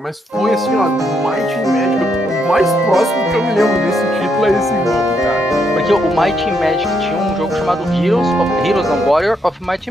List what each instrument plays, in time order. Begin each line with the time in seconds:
0.33 bassoon G#2, harpsichord G#2, violin C5, flute G#5
0.66 harpsichord C3, bassoon C3, flute G5
0.99 harpsichord D#3 C4 G#4 D#5, bassoon D#3, violin G#4, flute F5
1.32 bassoon C#3, harpsichord C#3, flute D#5
1.64 bassoon C3, harpsichord C3 C4 G4 C5, violin G4, flute F5
1.96 harpsichord G2, bassoon G2, flute D#5
2.29 harpsichord C3, bassoon C3, violin C5, flute E5
2.44 flute F5
2.61 harpsichord E3, bassoon E3
2.78 flute E5
2.93 bassoon G3, harpsichord G3 C4 G4 A#4, violin A#4, flute C5
3.08 flute E5
3.25 bassoon E3, harpsichord E3
3.42 flute F5
3.57 harpsichord C#3 G#3 F4 G#4, bassoon C#3, violin G#4, flute D#5
3.88 bassoon G#2, harpsichord G#2, flute C#5
4.20 bassoon C#3, harpsichord C#3, violin F4, flute G#5
4.52 bassoon C3, harpsichord C3, flute G5
4.84 bassoon A#2, harpsichord A#2 F4 A#4, flute F5
5.17 bassoon C3, harpsichord C3, flute D#5
5.50 bassoon D3, harpsichord D3 G#3 F4 B4, flute D5
5.66 flute D#5
5.83 bassoon F3, harpsichord F3
6.00 flute F5
6.16 harpsichord D#3, bassoon D#3, violin G4, flute G5
6.50 bassoon F3, harpsichord F3
6.83 bassoon G#3, harpsichord G#3 A#3 D#4 A#4
7.17 bassoon G3, harpsichord G3
7.49 bassoon D#3, harpsichord D#3 A#3 D#4 A#4
7.83 bassoon F3, harpsichord F3
8.16 bassoon F2, harpsichord F2, violin F4, flute G#5
8.48 bassoon G#2, harpsichord G#2, flute G5
8.81 bassoon G2, harpsichord G2 A#3 D4 A#4, violin G#4, flute F5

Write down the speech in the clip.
Mas foi assim, ó, do Might Magic. É. O mais próximo que eu me lembro desse título é esse jogo, cara. Porque o Might Magic tinha um jogo chamado Heroes of Heroes não Warrior of Might